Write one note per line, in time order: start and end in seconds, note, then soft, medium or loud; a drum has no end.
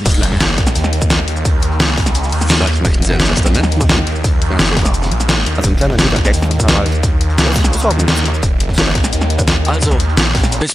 0.05 0.22 D#1 loud
0.05 kick loud
0.05 closed hi-hat medium
0.05 crash medium
0.05 shaker soft
0.23 0.57 F#1 loud
0.23 closed hi-hat loud
0.23 closed hi-hat medium
0.32 kick medium
0.32 snare soft
0.40 snare loud
0.40 closed hi-hat medium
0.40 shaker medium
0.57 0.74 A#1 medium
0.57 kick loud
0.57 closed hi-hat medium
0.57 closed hi-hat loud
0.67 snare medium
0.67 shaker medium
0.75 1.26 D#2 loud
0.75 closed hi-hat medium
0.75 closed hi-hat loud
0.75 shaker soft
0.84 snare medium
0.84 shaker soft
0.93 closed hi-hat loud
0.93 closed hi-hat medium
1.02 kick loud
1.02 shaker medium
1.10 snare loud
1.10 closed hi-hat medium
1.10 shaker soft
1.19 snare soft
1.28 1.79 D#2 loud
1.28 closed hi-hat loud
1.28 closed hi-hat medium
1.36 shaker soft
1.45 kick loud
1.45 closed hi-hat medium
1.45 shaker soft
1.62 closed hi-hat medium
1.71 closed hi-hat soft
1.80 2.31 C#2 medium
1.80 snare loud
1.80 closed hi-hat medium
1.80 shaker soft
1.97 kick loud
1.97 closed hi-hat medium
1.97 open hi-hat medium
2.06 snare soft
2.06 snare medium
2.06 shaker medium
2.15 closed hi-hat medium
2.15 closed hi-hat loud
2.15 shaker soft
2.24 snare soft
2.24 shaker soft
2.32 2.83 D#2 loud
2.32 closed hi-hat medium
2.32 closed hi-hat loud
2.41 snare soft
2.41 shaker medium
2.49 snare loud
2.49 closed hi-hat medium
2.49 shaker soft
2.67 closed hi-hat medium
2.75 closed hi-hat soft
2.75 shaker soft
2.85 3.01 D#1 loud
2.85 kick loud
2.85 closed hi-hat medium
2.85 shaker soft
3.02 3.36 F#1 medium
3.02 closed hi-hat medium
3.11 kick medium
3.11 snare soft
3.20 snare loud
3.20 closed hi-hat medium
3.20 shaker soft
3.37 3.53 A#1 medium
3.37 kick loud
3.37 closed hi-hat medium
3.46 snare soft
3.46 snare medium
3.46 shaker medium
3.55 4.06 D#2 loud
3.55 closed hi-hat medium
3.55 closed hi-hat loud
3.55 shaker soft
3.63 snare medium
3.63 shaker soft
3.71 closed hi-hat medium
3.81 kick loud
3.81 shaker medium
3.89 snare loud
3.89 closed hi-hat medium
3.89 shaker soft
3.98 snare soft
4.07 4.58 D#2 loud
4.07 closed hi-hat medium
4.16 shaker soft
4.24 kick loud
4.24 closed hi-hat medium
4.24 shaker soft
4.42 closed hi-hat medium
4.59 4.75 F#1 loud
4.59 snare loud
4.59 closed hi-hat medium
4.59 shaker soft
4.77 5.10 F1 loud
4.77 kick loud
4.77 snare loud
4.77 closed hi-hat medium
4.77 open hi-hat medium
4.85 snare medium
4.85 shaker medium
4.94 closed hi-hat medium
4.94 shaker soft
5.02 snare loud
5.02 closed hi-hat medium
5.02 shaker soft
5.12 5.45 A#1 loud
5.12 closed hi-hat medium
5.20 snare soft
5.20 closed hi-hat medium
5.20 shaker medium
5.28 snare loud
5.28 closed hi-hat medium
5.28 shaker soft
5.46 5.63 D#2 loud
5.46 closed hi-hat medium
5.55 closed hi-hat soft
5.55 shaker soft
5.64 5.80 D#1 loud
5.64 kick loud
5.64 closed hi-hat medium
5.64 shaker medium
5.81 6.15 F#1 loud
5.81 closed hi-hat medium
5.90 kick medium
5.90 snare soft
5.98 snare loud
5.98 closed hi-hat medium
5.98 shaker medium
6.16 6.32 A#1 loud
6.16 kick loud
6.16 closed hi-hat medium
6.25 snare soft
6.25 snare medium
6.25 shaker medium
6.34 6.85 D#2 loud
6.34 closed hi-hat medium
6.34 shaker soft
6.42 snare medium
6.42 shaker soft
6.51 closed hi-hat medium
6.60 kick loud
6.60 shaker medium
6.68 snare loud
6.68 closed hi-hat medium
6.68 shaker medium
6.77 snare soft
6.86 7.37 D#2 loud
6.86 closed hi-hat medium
6.95 shaker soft
7.03 kick loud
7.03 closed hi-hat medium
7.03 shaker medium
7.21 closed hi-hat medium
7.30 closed hi-hat soft
7.38 7.89 C#2 medium
7.38 snare loud
7.38 closed hi-hat medium
7.38 shaker medium
7.56 kick loud
7.56 closed hi-hat medium
7.56 open hi-hat medium
7.64 snare soft
7.64 snare medium
7.64 shaker medium
7.73 closed hi-hat medium
7.73 shaker medium
7.81 snare soft
7.81 shaker soft
7.90 8.42 D#2 loud
7.90 closed hi-hat medium
7.99 snare soft
7.99 shaker medium
8.08 snare loud
8.08 closed hi-hat medium
8.08 shaker medium
8.26 closed hi-hat medium
8.34 closed hi-hat soft
8.34 shaker soft
8.43 8.59 D#1 loud
8.43 kick loud
8.43 closed hi-hat medium
8.43 closed hi-hat loud
8.43 shaker medium
8.60 8.94 F#1 loud
8.60 closed hi-hat medium
8.60 closed hi-hat loud
8.69 kick medium
8.69 snare medium
8.77 snare loud
8.77 closed hi-hat medium
8.77 shaker medium
8.95 9.11 A#1 loud
8.95 kick loud
8.95 closed hi-hat loud
8.95 closed hi-hat medium
9.04 snare soft
9.04 snare medium
9.04 shaker medium
9.13 9.64 D#2 loud
9.13 closed hi-hat medium
9.13 shaker medium
9.21 snare medium
9.21 shaker soft
9.30 closed hi-hat loud
9.30 closed hi-hat medium
9.39 kick loud
9.39 shaker medium
9.48 snare loud
9.48 closed hi-hat medium
9.48 shaker medium
9.56 snare soft
9.65 10.16 D#2 medium
9.65 closed hi-hat medium
9.65 closed hi-hat loud
9.74 shaker soft
9.82 kick loud
9.82 closed hi-hat medium
9.82 shaker medium
9.91 snare soft
9.91 shaker soft
10.00 closed hi-hat medium
10.00 closed hi-hat loud
10.09 closed hi-hat soft
10.17 10.62 A#1 loud
10.17 snare loud
10.17 closed hi-hat medium
10.17 shaker medium
10.35 kick loud
10.35 snare medium
10.35 closed hi-hat medium
10.35 open hi-hat medium
10.39 snare medium
10.39 closed hi-hat medium
10.43 snare loud
10.43 snare medium
10.43 closed hi-hat medium
10.43 shaker medium
10.52 snare loud
10.52 closed hi-hat medium
10.52 shaker medium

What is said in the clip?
nicht lange. Vielleicht möchten Sie ein Testament machen, während wir warten? Also ein kleiner guter Gag von Harald, der sich Sorgen um uns macht. Zu Recht. Äh, also, bis